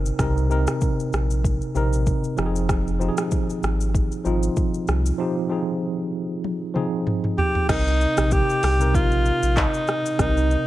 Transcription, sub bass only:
0.00 0.12 G1 medium
0.19 0.67 C2 loud
1.13 1.61 A#1 loud
1.75 2.12 A#1 loud
2.38 3.10 F1 loud
3.63 4.11 G#1 loud
4.25 4.49 G#1 medium
4.88 5.12 C2 medium
7.69 8.06 C2 loud
8.18 8.42 A#1 medium
8.63 8.96 C2 medium
8.94 9.31 A#1 loud
9.43 9.67 A#1 medium
10.19 10.56 C2 loud

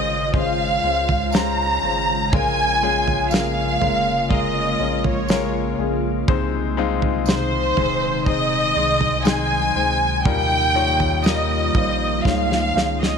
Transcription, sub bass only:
0.00 0.80 G#1 medium
0.83 1.79 C#2 medium
1.83 2.35 G#1 medium
2.33 3.78 A#1 loud
3.81 4.76 F1 medium
4.80 5.75 A#1 medium
5.78 6.25 A#1 medium
6.28 7.73 C2 loud
7.77 8.72 D#1 medium
8.75 9.71 C2 medium
9.75 10.27 C#2 loud
10.25 11.71 D#2 loud
11.75 12.21 A#1 loud
12.25 12.72 C#2 loud
12.75 13.18 C#2 medium

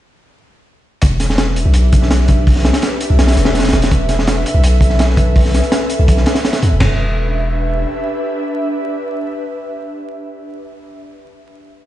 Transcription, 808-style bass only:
1.03 1.64 E1 loud
1.66 2.73 B1 loud
3.10 3.36 B1 loud
3.37 3.72 E1 medium
3.73 4.44 E1 loud
4.54 5.62 B1 loud
5.99 6.25 B1 loud
6.63 6.73 E2 medium
6.72 6.80 E1 medium
6.81 7.85 E1 medium

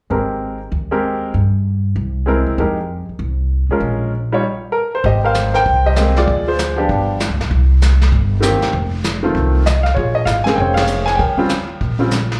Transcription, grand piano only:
0.10 0.57 G#3 soft
0.10 0.57 C4 soft
0.10 0.57 G4 soft
0.10 0.58 A#4 medium
0.91 1.31 G#3 medium
0.91 1.32 C4 medium
0.91 1.32 G4 medium
0.91 1.32 A#4 medium
2.26 2.57 G#3 medium
2.26 2.58 C4 medium
2.26 2.58 E4 medium
2.26 2.58 A#4 medium
2.59 2.76 G#3 medium
2.59 2.76 D#4 soft
2.59 2.76 G4 soft
2.59 2.76 A#4 medium
3.71 4.10 G#3 medium
3.71 4.10 C#4 medium
3.71 4.11 F4 medium
3.71 4.11 A#4 medium
4.32 4.42 G3 medium
4.32 4.42 D#4 medium
4.32 4.42 F4 medium
4.32 4.43 C#5 medium
4.72 4.91 A#4 medium
4.95 5.04 C5 medium
5.05 5.62 G4 medium
5.05 5.24 C5 soft
5.05 5.23 D#5 medium
5.24 5.52 A#4 medium
5.24 5.52 C5 medium
5.24 5.56 F5 medium
5.54 6.12 A#4 medium
5.54 5.85 C5 medium
5.54 5.86 G5 loud
5.86 5.95 G4 medium
5.86 6.25 C5 medium
5.86 6.17 D#5 medium
5.96 6.28 G#3 medium
5.96 6.28 A#3 medium
5.96 6.28 C4 medium
5.96 6.27 G4 medium
6.17 6.46 F4 medium
6.17 6.46 G#4 medium
6.17 6.49 D5 medium
6.48 6.86 F4 medium
6.48 6.86 G#4 medium
6.48 6.76 C5 medium
6.76 7.17 F3 medium
6.76 7.17 B3 medium
6.76 7.17 D4 medium
6.76 7.18 G4 medium
8.40 8.72 D#3 medium
8.40 8.73 A#3 medium
8.40 8.73 C4 medium
8.40 8.73 G4 medium
9.23 9.63 D#3 medium
9.23 9.63 A3 medium
9.23 9.64 C4 medium
9.23 9.64 F4 medium
9.66 9.86 D#5 medium
9.83 9.88 F5 medium
9.95 10.55 F4 soft
9.95 10.46 G#4 soft
9.95 10.16 C#5 medium
10.15 10.27 D#5 medium
10.25 10.46 F5 medium
10.44 10.86 C#3 medium
10.44 10.86 A#3 medium
10.44 10.87 C4 medium
10.44 10.77 G#4 medium
10.44 10.56 G#5 medium
10.55 10.77 G5 medium
10.60 11.17 C5 medium
10.60 10.78 C#5 medium
10.74 11.04 F5 medium
10.79 11.17 G#4 medium
10.79 11.17 C#5 medium
11.06 11.19 G#5 medium
11.15 11.77 A#4 soft
11.15 11.75 G5 medium
11.19 11.77 C#5 soft
11.38 11.48 C#3 medium
11.38 11.49 G3 medium
11.38 11.49 C4 medium
11.38 11.49 F4 medium
11.99 12.10 C#3 medium
11.99 12.10 G3 medium
11.99 12.10 C4 medium
11.99 12.11 F4 medium

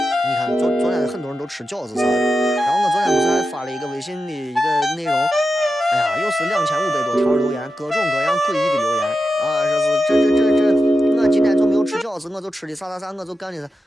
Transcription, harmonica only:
0.00 0.15 G5 loud
0.13 0.49 F5 medium
1.98 2.60 D#5 medium
2.59 3.10 G#5 loud
3.08 3.44 G5 medium
4.56 4.78 A5 loud
4.82 4.92 G5 medium
5.06 5.28 F5 medium
5.31 5.64 D#5 loud
5.64 5.82 D5 loud
5.81 6.08 F5 loud
6.07 6.58 E5 medium
6.56 7.28 D5 medium
7.91 8.30 E5 loud
8.29 8.51 D5 loud
8.53 8.80 C#5 medium
8.78 9.04 D5 medium
9.03 10.86 D#5 medium
11.92 11.98 A4 medium
11.97 12.02 A#4 medium

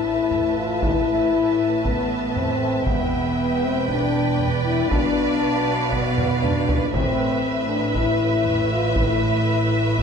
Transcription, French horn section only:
0.00 0.57 E4 medium
0.56 0.82 F4 medium
0.83 1.85 E4 loud
1.83 2.34 B3 medium
2.35 2.86 C4 medium
2.86 3.62 B3 loud
3.64 3.89 C4 medium
3.89 4.47 D4 medium
4.64 4.89 E4 medium
4.89 5.91 D4 loud
5.91 6.42 B3 medium
6.42 6.93 D4 medium
6.93 7.67 C4 loud
7.67 7.94 D4 medium
7.95 8.71 E4 loud
8.71 8.96 F4 medium
8.94 9.97 E4 loud
9.97 10.02 B3 medium

